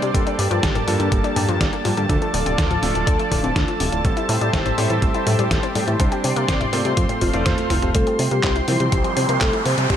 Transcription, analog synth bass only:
0.02 0.11 C3 medium
0.14 0.23 G1 loud
0.39 0.48 G2 medium
0.51 0.60 G2 medium
0.63 0.81 G1 medium
0.88 0.97 G2 medium
1.00 1.09 G2 medium
1.12 1.21 G1 medium
1.36 1.45 G2 medium
1.49 1.58 G2 medium
1.61 1.70 G1 medium
1.85 1.94 G2 medium
1.97 2.06 G2 medium
2.09 2.19 D2 loud
2.34 2.43 D1 medium
2.46 2.55 D1 medium
2.58 2.76 D2 medium
2.83 2.92 D1 medium
2.95 3.04 D1 medium
3.07 3.16 D2 medium
3.31 3.41 D1 medium
3.43 3.53 D1 loud
3.56 3.65 D2 medium
3.81 3.89 D1 loud
3.93 4.02 D1 medium
4.05 4.14 A1 loud
4.29 4.38 A2 medium
4.41 4.50 A2 medium
4.53 4.72 A1 medium
4.78 4.87 A2 medium
4.90 4.99 A2 medium
5.02 5.11 A1 medium
5.27 5.36 A2 medium
5.39 5.48 A2 medium
5.51 5.60 A1 medium
5.75 5.84 A2 loud
5.88 5.97 A2 loud
6.00 6.09 C2 loud
6.24 6.33 C3 medium
6.36 6.45 C3 medium
6.49 6.67 C2 medium
6.73 6.82 C3 medium
6.85 6.94 C3 medium
6.97 7.06 F2 medium
7.22 7.31 F1 medium
7.34 7.43 F1 loud
7.46 7.55 F2 medium
7.71 7.80 F1 medium
7.83 7.92 F1 loud
7.95 8.04 C2 loud
8.19 8.28 C3 medium
8.31 8.40 C3 medium
8.44 8.62 C2 medium
8.68 8.77 C3 medium
8.80 8.89 C3 medium
8.92 9.02 C2 medium
9.17 9.26 C3 medium
9.29 9.38 C3 medium
9.41 9.50 C2 medium
9.66 9.75 C3 medium
9.78 9.87 C3 loud
9.90 9.96 C2 loud

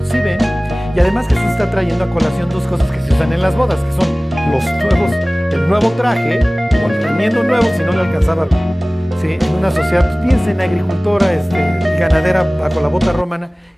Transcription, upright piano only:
0.09 0.32 F#4 medium
0.09 0.33 A#4 soft
0.09 0.33 D#5 medium
0.39 0.62 F#4 soft
0.39 0.63 A#4 soft
0.39 0.63 D#5 medium
0.69 0.93 F#4 medium
0.69 0.93 A#4 soft
0.69 0.93 D#5 medium
0.99 1.23 F#4 soft
0.99 1.23 A#4 soft
0.99 1.23 C#5 medium
1.29 1.52 F4 medium
1.29 1.52 A#4 medium
1.29 1.53 C#5 medium
1.59 1.83 F4 soft
1.59 1.83 A#4 soft
1.59 1.83 C#5 medium
1.90 2.13 F4 medium
1.90 2.13 A#4 soft
1.90 2.13 C#5 medium
2.21 2.43 F4 medium
2.21 2.44 A#4 medium
2.21 2.44 C#5 medium
2.49 2.73 F4 medium
2.49 2.73 A#4 medium
2.49 2.73 C#5 medium
2.79 3.03 F4 medium
2.79 3.03 A#4 medium
2.79 3.03 D#5 medium
3.10 3.33 F4 medium
3.10 3.33 A#4 medium
3.10 3.33 C#5 medium
3.42 3.64 F4 medium
3.42 3.64 A#4 medium
3.42 3.64 C5 medium
3.71 3.94 F4 medium
3.71 3.94 A#4 medium
3.71 3.94 C#5 medium
4.02 4.24 F4 medium
4.02 4.24 A#4 medium
4.02 4.25 C#5 medium
4.31 4.54 F4 medium
4.31 4.54 A#4 soft
4.31 4.54 D#5 medium
4.63 4.84 F4 soft
4.63 4.85 A#4 soft
4.63 4.85 C#5 medium
4.92 5.14 F4 medium
4.92 5.15 A#4 medium
4.92 5.15 C#5 medium
5.23 5.45 F4 soft
5.23 5.45 A#4 soft
5.23 5.45 C#5 medium
5.52 5.74 F4 soft
5.52 5.75 A#4 soft
5.52 5.75 C#5 medium
5.82 6.04 F4 soft
5.82 6.04 A#4 soft
5.82 6.05 C#5 medium
6.11 6.34 F4 soft
6.11 6.34 A#4 soft
6.11 6.34 D#5 medium
6.41 6.64 F4 soft
6.41 6.64 A#4 soft
6.41 6.64 C#5 medium
6.72 6.94 F4 soft
6.72 6.94 A#4 soft
6.72 6.95 D#5 medium
7.02 7.24 F4 soft
7.02 7.25 A#4 soft
7.02 7.25 C#5 medium
7.32 7.54 F4 medium
7.32 7.55 A#4 soft
7.32 7.55 C#5 medium
7.62 7.84 F4 soft
7.62 7.85 A#4 soft
7.62 7.85 D#5 medium
7.93 8.14 F4 medium
7.93 8.15 A#4 soft
7.93 8.15 C#5 medium
8.21 8.44 F4 soft
8.21 8.44 A#4 soft
8.21 8.44 C5 soft
8.51 8.74 F#4 medium
8.51 8.74 A4 medium
8.51 8.74 D#5 medium
8.81 9.04 F#4 medium
8.81 9.04 A4 medium
8.81 9.04 D#5 medium
9.11 9.34 F#4 medium
9.11 9.34 A4 medium
9.11 9.34 C5 medium
9.39 9.63 F#4 medium
9.39 9.63 A4 medium
9.39 9.63 C5 medium
9.69 9.93 F#4 medium
9.69 9.94 A4 soft
9.69 9.94 D#5 medium
9.99 10.23 F#4 medium
9.99 10.23 A4 soft
9.99 10.23 D#5 medium
10.28 10.52 F#4 medium
10.28 10.53 A4 soft
10.28 10.53 D#5 medium
10.59 10.83 F#4 medium
10.59 10.83 A4 medium
10.59 10.83 F#5 medium
10.89 11.13 F#4 medium
10.89 11.13 A4 medium
10.89 11.13 D#5 medium
11.20 11.43 F#4 soft
11.20 11.44 A4 medium
11.20 11.44 D#5 medium
11.50 11.73 F#4 medium
11.50 11.73 A4 medium
11.50 11.74 F#5 medium
11.81 12.04 F#4 soft
11.81 12.04 A4 soft
11.81 12.04 D#5 soft
12.10 12.33 F#4 medium
12.10 12.34 A#4 medium
12.10 12.34 D#5 medium
12.41 12.64 F#4 medium
12.41 12.64 A#4 soft
12.41 12.64 D#5 medium
12.70 12.93 F#4 soft
12.70 12.94 A#4 soft
12.70 12.94 D#5 medium
13.01 13.22 F#4 medium
13.01 13.22 A#4 medium
13.01 13.22 D#5 medium

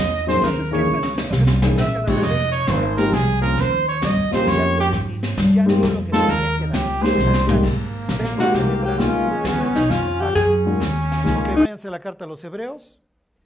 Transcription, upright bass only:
0.00 0.41 E2 medium
0.42 0.86 D#2 medium
0.86 1.30 C#2 medium
1.30 1.75 C2 loud
1.75 2.20 A#1 medium
2.22 2.66 F1 medium
2.67 3.11 G#1 loud
3.12 3.56 C2 medium
3.57 4.01 D#2 medium
4.02 4.18 G2 loud
4.16 4.31 D#2 medium
4.32 4.46 C#2 medium
4.47 4.91 F2 loud
4.92 5.36 G#2 medium
5.37 5.81 G2 loud
5.83 6.27 F2 medium
6.28 6.72 D#2 loud
6.73 7.17 C#2 medium
7.18 7.62 C2 loud
7.63 8.07 G#1 medium
8.08 8.37 A#1 medium
8.38 muted upright bass stroke soft
8.53 8.97 C2 medium
8.99 9.27 C#2 medium
9.28 muted upright bass stroke soft
9.44 9.58 D#2 medium
9.58 9.73 C#2 medium
9.73 9.88 B1 medium
9.90 10.33 F2 medium
10.35 10.79 F#2 medium
10.80 11.24 D#2 medium
11.25 11.65 C#2 medium

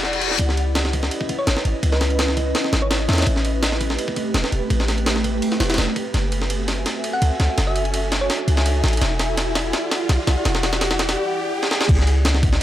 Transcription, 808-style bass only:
0.00 0.38 E1 medium
0.39 1.10 C#2 loud
1.47 1.56 G#1 medium
1.65 1.74 G#1 medium
1.83 2.53 C#2 loud
2.73 3.07 G#1 medium
3.09 3.25 E2 loud
3.27 3.97 A1 loud
4.34 4.43 E1 loud
4.52 4.61 E1 medium
4.70 5.41 A1 loud
5.60 5.78 E1 medium
5.78 5.87 E1 medium
6.14 6.85 F#1 loud
7.22 7.30 C#2 loud
7.40 7.48 C#2 medium
7.58 8.28 F#1 loud
8.48 8.82 C#2 medium
8.84 9.00 A1 loud
9.01 9.72 E1 loud
10.09 10.18 B1 loud
10.27 10.36 B1 medium
10.45 11.16 E1 loud
11.89 12.60 C#2 loud

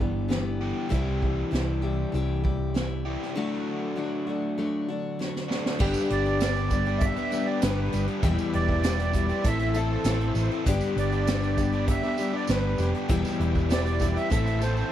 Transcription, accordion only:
6.12 7.05 D5 loud
6.98 7.47 E5 loud
7.46 7.61 D5 medium
7.61 8.04 B4 medium
8.55 9.48 D5 loud
9.46 9.77 E5 loud
9.76 10.33 A4 medium
10.98 11.85 D5 medium
11.89 12.36 E5 loud
12.36 12.50 D5 loud
12.50 12.92 B4 medium
13.71 14.18 D5 loud
14.16 14.29 E5 loud
14.31 14.62 E5 loud
14.63 14.92 C5 medium

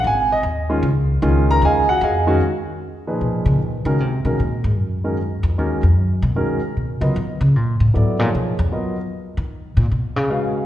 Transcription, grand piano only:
0.07 0.31 G#5 loud
0.32 0.40 D#5 loud
0.70 0.82 D#3 medium
0.70 0.82 G#3 medium
0.70 0.82 C#4 medium
0.70 0.82 F4 medium
1.22 1.82 D#3 medium
1.22 1.83 G#3 medium
1.22 1.83 C#4 medium
1.22 1.83 F4 medium
1.51 1.63 A#4 medium
1.51 1.63 A#5 loud
1.65 1.89 G#4 medium
1.65 1.89 D#5 medium
1.65 1.89 F5 medium
1.65 1.88 G#5 medium
1.89 2.02 F#4 medium
1.89 2.02 F#5 loud
2.04 2.33 G#4 medium
2.04 2.33 D#5 medium
2.04 2.33 F5 medium
2.04 2.33 G#5 medium
2.27 2.40 D#3 medium
2.27 2.40 G#3 medium
2.27 2.40 C#4 medium
2.27 2.40 F#4 medium
3.07 3.58 A#2 medium
3.07 3.57 F3 medium
3.07 3.57 D#4 medium
3.07 3.58 G#4 soft
3.07 3.58 B4 medium
3.86 3.98 D#3 medium
3.86 3.98 G#3 medium
3.86 3.98 C#4 medium
3.86 3.98 F#4 soft
3.86 3.98 A#4 medium
4.25 4.38 D#3 medium
4.25 4.38 G#3 medium
4.25 4.38 C#4 medium
4.25 4.38 F#4 soft
4.25 4.38 A#4 medium
5.04 5.17 D#3 soft
5.04 5.16 G#3 soft
5.04 5.17 C#4 soft
5.04 5.17 F#4 soft
5.04 5.17 A#4 medium
5.58 5.81 D#3 soft
5.58 5.81 G#3 medium
5.58 5.81 C#4 medium
5.58 5.81 F#4 soft
5.58 5.81 A#4 medium
6.36 6.59 D#3 medium
6.36 6.59 G#3 medium
6.36 6.59 C#4 medium
6.36 6.59 F#4 soft
6.36 6.59 A#4 medium
7.01 7.13 F#3 soft
7.01 7.14 B3 soft
7.01 7.14 F4 soft
7.01 7.14 A#4 medium
7.01 7.14 D#5 medium
7.94 8.17 F#3 soft
7.94 8.17 B3 soft
7.94 8.17 E4 soft
7.94 8.17 A4 soft
7.94 8.17 D5 medium
8.19 8.53 F3 soft
8.19 8.54 A#3 soft
8.19 8.54 D#4 soft
8.19 8.54 G#4 soft
8.19 8.54 C#5 soft
8.72 8.95 F#3 soft
8.72 8.95 B3 soft
8.72 8.95 F4 soft
8.72 8.96 A#4 soft
8.72 8.96 D#5 medium
10.30 10.65 G#3 medium
10.30 10.65 C#4 soft
10.30 10.65 F#4 soft
10.30 10.65 B4 soft
10.30 10.65 F5 medium

